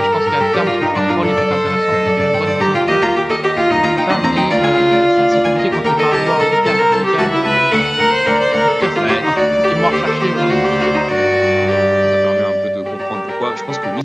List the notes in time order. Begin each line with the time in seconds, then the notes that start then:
Already playing: A#4
0.00 A#4
0.12 A4
0.26 G2 A#4
0.40 G2 G4 A4
0.54 G2 G4 D5
0.67 G2 F4 A#4
0.81 G2 D#4 G4
0.94 G2 D4 D5
1.08 G2 F4 A#4
1.22 F#2 A4 D5
1.37 F#2 D5
1.50 F#2 C5
1.64 F#2 A4
1.77 D#5
1.92 F#2 C5
2.05 F#2 A4 D5
2.19 F#2 D5
2.33 G2 C5 G5
2.46 G2 D5
2.60 G2 G4 A#5
2.74 G2 F4 G5
2.87 D#2 G4 A#4 D#5
3.01 D#2 F4 A#5
3.15 D#2 G4 G5
3.29 D#2 A4 D#5
3.44 G4 D#5
3.57 D#2 F4 G5
3.70 D#2 D#4 D#5
3.83 D#2 F4 A#5
3.96 D#2 D#4 C5 G5
4.09 D#2 D4 D#5
4.23 D#2 C4 A#5
4.36 D#2 D#4 G5
4.48 D2 F4 A#4 D5
4.63 D2 G#5
4.77 D2 F5
4.90 D2 D5
5.04 D5
5.18 D2 F5
5.31 D2 D5
5.44 D2 G#5
5.56 D#2 A#4 D#5
5.71 D#2 G4 A#4
5.84 D#2 A#4 G5
5.97 D#2 A4 D#5
6.10 C2 G4 D#5 A5
6.26 A#4
6.38 C2 A4 A5
6.52 A#4
6.64 C2 A4 C5 A5
6.79 A#4
6.91 C2 A4 A5
7.04 G4
7.18 C#2 F#4 E5 A5
7.32 E4
7.45 C#2 B4 A5
7.72 D2 A4 F#5
7.99 D2 A#4 F#5
8.13 C5
8.26 D2 A#4 D5 F#5
8.41 C5
8.53 D2 A#4 F#5
8.68 A4
8.80 D#2 G4 C5
8.96 F4
9.08 D#2 G4 C5
9.24 D#4
9.36 D2 F#4 D5
9.64 G4
9.78 A4
9.91 D#2 G4 C5
10.07 A4
10.20 G4
10.35 F4
10.48 D2 F#4 C5 D5
10.64 G4
10.80 F#4
10.94 D#4
11.08 G2 F#4 A#4 D5
11.68 G4 D5
12.85 G3 G4 D5
12.98 G3 D5 A#5
13.14 G3 A#4 G5
13.26 G3 G4 A#4 D5
13.42 A4
13.55 G3 A#4 G5
13.68 G3 G4 A4 D5
13.82 G3 G4 D5 A#5
13.95 G3 F4 A#4 G5